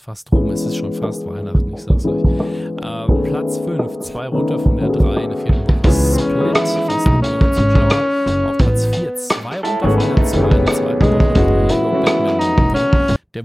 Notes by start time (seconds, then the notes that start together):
0.32 E3 G#3 B3 C#4 G#4, kick, closed hi-hat
0.66 closed hi-hat
1.03 cross-stick, closed hi-hat
1.38 closed hi-hat
1.55 kick
1.73 closed hi-hat
1.90 kick
2.04 E3 G#3 B3 C#4 G#4, closed hi-hat
2.24 kick
2.39 cross-stick, closed hi-hat
2.77 closed hi-hat
3.08 D#3 A3 B3 C#4 G#4, kick, closed hi-hat
3.42 closed hi-hat
3.79 cross-stick, closed hi-hat
4.00 cross-stick
4.14 closed hi-hat
4.32 D#3 A3 B3 C#4 D#4
4.49 closed hi-hat
4.66 kick
4.80 D#3 A3 B3 C#4 F#4, closed hi-hat
4.89 G#4
5.00 kick
5.16 cross-stick, closed hi-hat
5.49 kick, closed hi-hat
5.69 kick
5.84 C#2 E3 G#3 B3 C#4, kick, closed hi-hat
5.88 G#4
6.13 C4
6.18 C#4, closed hi-hat
6.38 D#3 G#3 B3 C#4 G#4
6.44 E3
6.54 E4, cross-stick, closed hi-hat
6.76 cross-stick
6.89 D#4, closed hi-hat
7.06 B1, kick
7.22 C#4, closed hi-hat
7.41 muted upright bass stroke, kick
7.56 G#1, closed hi-hat
7.75 kick
7.90 cross-stick, closed hi-hat
8.26 F#1, closed hi-hat
8.59 A1 B3, kick, closed hi-hat
8.93 closed hi-hat
9.30 cross-stick, closed hi-hat
9.51 cross-stick
9.63 E4 A4, closed hi-hat
9.82 G#1 D#3 A3 B3 C#4 F#4
9.87 G#4
9.98 B3 E4, closed hi-hat
10.17 A3 D#4, muted upright bass stroke, kick
10.33 F#1 D#3 A3 B3 C#4, closed hi-hat
10.38 G4
10.44 G#4
10.51 F#3 B3, kick
10.66 cross-stick, closed hi-hat
11.00 E1 D#3 G#3 A3 B3 C#4 G#4, kick, closed hi-hat
11.20 kick
11.35 F#1 E3 G#3 B3 C#4 F#4, kick, closed hi-hat
11.69 E4, closed hi-hat
11.91 E3 G#3 A3 C#4 F#4
11.99 B3
12.06 cross-stick, closed hi-hat
12.27 cross-stick
12.39 D#4, closed hi-hat
12.58 E1, kick
12.74 C#4, closed hi-hat
12.93 muted upright bass stroke, kick
13.08 G#1, closed hi-hat